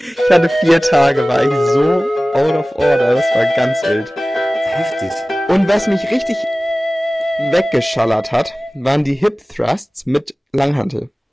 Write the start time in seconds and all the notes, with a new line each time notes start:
0.17 B4 D#5 F#5
0.35 B4 D#5 F#5
0.48 B4 D#5
0.52 D#5 F#5
0.65 B4 D#5 F#5
0.80 B4
0.84 D#5 F#5
1.00 D#5 F#5
1.13 A4 B4 D#5
1.18 F#5
1.32 G#4 D#5 F#5
1.50 G#4 C#5 F5
1.67 G#4 C#5 F5
1.82 G#4 C#5 F5
1.99 C#5 F5
2.15 G#4 C#5 F5
2.33 C#5 F5
2.48 G#4 C#5 F5
2.64 C#5 F5
2.80 E4 G4 B4 E5 G5
2.99 E4 G4 B4 E5 G5
3.14 E4 B4 E5 G5
3.31 E4 B4 G5
3.49 E4 B4 E5 G5
3.65 E4 B4 G5
3.82 E4 G4 B4 D5 E5 G5
4.00 E4 B4 G5
4.16 E4 G4 B4 E5 G5
4.35 E4 G4 B4 E5 G5
4.54 E4 B4 E5 G5
4.72 E4 B4 G5
4.91 E4 B4 E5 G5
5.10 E4 B4 G5
5.29 E4 G4 B4 E5 G5
5.48 E4 B4 G5
5.62 G4
5.68 E5
5.73 E4
5.78 B4
5.82 G5